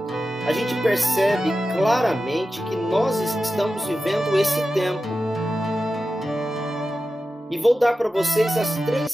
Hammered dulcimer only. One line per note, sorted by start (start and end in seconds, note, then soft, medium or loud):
0.00 2.57 A3 medium
0.00 0.11 B3 medium
0.00 1.46 E4 medium
0.05 1.77 D4 medium
0.11 1.94 B3 medium
0.95 3.68 B4 medium
1.03 3.95 A4 medium
1.33 4.57 F#4 medium
1.47 3.76 E4 medium
1.78 3.83 D4 medium
1.95 4.73 B3 medium
2.57 5.03 A3 medium
3.76 6.19 E4 soft
3.83 6.27 D4 medium
4.74 8.87 B3 medium
5.03 5.12 A3 medium
5.12 5.19 A3 soft
5.20 5.28 A3 medium
5.28 5.34 A3 soft
5.34 5.42 A3 medium
5.42 5.47 A3 soft
5.48 5.56 A3 soft
5.56 5.62 A3 soft
5.62 5.69 A3 soft
5.70 5.77 A3 soft
5.77 5.85 A3 soft
5.85 5.91 A3 soft
5.92 5.99 A3 medium
5.99 6.07 A3 soft
6.07 9.07 A3 medium
6.19 8.16 E4 soft
6.27 8.60 D4 medium
8.16 9.07 E4 medium
8.60 8.77 D4 medium
8.77 9.07 D4 medium